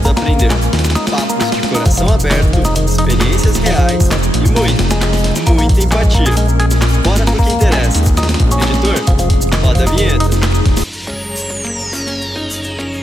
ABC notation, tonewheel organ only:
X:1
M:4/4
L:1/16
Q:1/4=133
K:Fm
V:1 name="Tonewheel organ"
B, B,3 A, z3 E z2 B, B, z2 E | F, F, z2 E,2 F, E E, z E z4 z | F, F,3 E, z3 B, z2 A,4 z | B, B, z2 A,2 B, A A, z A z4 z |
B, B,3 A, z3 E z2 D4 z | F, F, z2 E,2 F, E E, z E z4 z |]